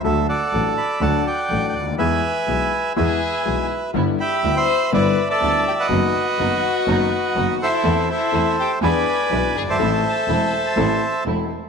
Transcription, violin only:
X:1
M:4/4
L:1/16
Q:1/4=123
K:Am
V:1 name="Violin"
z16 | z8 ^G6 z2 | z2 G3 c3 B3 A3 G ^F- | ^F12- F2 E2- |
E2 E4 G2 B6 ^G A- | A12 z4 |]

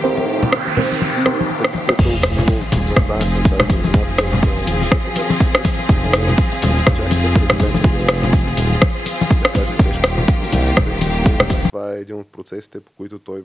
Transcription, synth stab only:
X:1
M:4/4
L:1/8
Q:"Swing 16ths" 1/4=123
K:Fm
V:1 name="Synth stab"
[CEGBc]3 [CEGBc]2 [CEGBc] z2 | z8 | z8 | z8 |
z8 | z8 |]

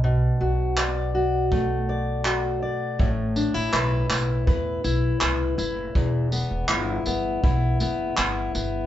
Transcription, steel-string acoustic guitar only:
X:1
M:4/4
L:1/16
Q:1/4=81
K:Ador
V:1 name="Steel-string acoustic guitar"
B,,2 F2 d2 F2 A,2 d2 F2 d2 | A,,2 D E B2 E2 B2 E2 B2 E2 | E,,2 B,2 E2 B,2 E2 B,2 E2 B,2 |]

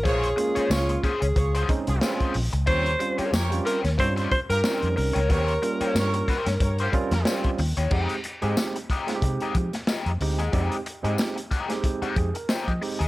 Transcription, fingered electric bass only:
X:1
M:4/4
L:1/16
Q:"Swing 16ths" 1/4=92
K:Fm
V:1 name="Fingered electric bass" clef=bass
B,,,2 z2 D,,2 z D,, D,,2 z C,, z2 B,,, D,, | E,,2 z2 F,,2 z E,, G,,2 z G,, z F,, C,, D,, | E,,2 z2 G,,2 z G,, G,,2 z F,, z2 E,, E,, | F,, z2 A,, z4 C, z F, z2 F,, =D,, E,, |
F,, z2 A,, z6 F,, z2 F, z E,, |]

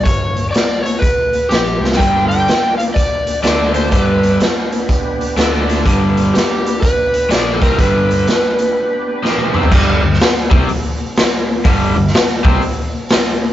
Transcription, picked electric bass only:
X:1
M:4/4
L:1/8
Q:"Swing" 1/4=124
K:G
V:1 name="Picked electric bass" clef=bass
G,,,2 z4 _B,,, C,, | G,,,2 z4 D,,2 | G,,,2 z4 D,,2 | G,,,2 z4 _B,,, C,, |
G,,,2 z6 | G,,, G,,, z C,, z4 | G,,, G,,, z C,, z4 |]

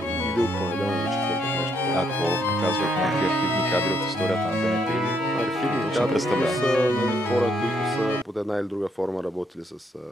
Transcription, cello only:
X:1
M:6/8
L:1/8
Q:3/8=58
K:C#m
V:1 name="Cello" clef=bass
E,, F,, G,, ^A,, ^B,, C, | ^B,, G,, D, C, =B,, C, | [K:E] G,, A,, B,, C, D, C, | D, B,, A,, G,, B,, C, |]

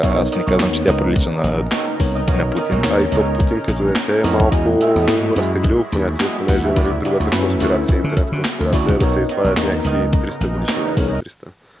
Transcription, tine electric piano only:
X:1
M:4/4
L:1/16
Q:"Swing 16ths" 1/4=107
K:B
V:1 name="Tine electric piano"
[B,DAc]2 z2 [B,DAc]4- [B,DAc] z4 z [B,DAc]2 | [B,DAc]2 z2 [B,DAc]4- [B,DAc] z4 z [B,DAd]2 | [G,EFd]2 z2 [G,EFd]4- [G,EFd] z4 z [G,EFf]2 | [C,EF=d]2 z2 [CEFB]4- [CEFB] z4 z [CEFd]2 |
[B,DAc]2 z2 [B,DAd]4- [B,DAd] z4 z [B,DAc]2 |]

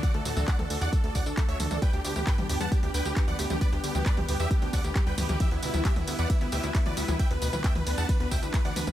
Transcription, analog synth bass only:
X:1
M:4/4
L:1/16
Q:1/4=134
K:Glyd
V:1 name="Analog synth bass" clef=bass
z D,, D,, D,, z D,, D,, E,, z D,, D,, D,, z D,, D,, D,, | z D,, D,, D,, z D,, D,, E,, z D,, D,, D,, z D,, D,, D,, | z D,, D,, D,, z D,, D,, E,, z D,, D,, D,, z D,, D,, D,, | z D,, D,, D,, z D,, D,, E,, z D,, D,, D,, z D,, D,, D,, |
z D,, D,, D,, z D,, D,, E,, z D,, D,, D,, z D,, D,, D,, |]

